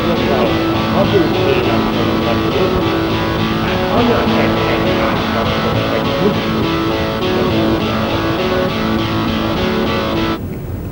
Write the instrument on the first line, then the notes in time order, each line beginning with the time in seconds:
distorted electric guitar
Already playing: A2 E3
0.15 A2 F#3
0.45 A2 E3
0.74 A2 E3
1.03 A2 E3
1.33 A2 F#3
1.63 A2 E3
1.91 A2 E3
2.21 A2 E3
2.51 A2 F#3
2.80 A2 E3
3.09 A2 E3
3.38 A2 E3
3.67 A2 F#3
3.97 A2 E3
4.26 A2 E3
4.56 A2 E3
4.85 A2 F#3
5.15 A2 E3
5.45 A2 E3
5.74 A2 E3
6.04 A2 F#3
6.33 A2 E3
6.62 A2 E3
6.90 A2 E3
7.21 A2 F#3
7.49 A2 E3
7.79 A2 E3
8.08 A2 E3
8.37 A2 F#3
8.68 A2 E3
8.98 A2 E3
9.27 A2 E3
9.56 A2 F#3
9.86 A2 E3
10.15 A2 E3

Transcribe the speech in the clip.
joggal magunkénak mondható, tehát anya szent egyháznak mondhatjuk, de valójában azért az egyház nem a miénk,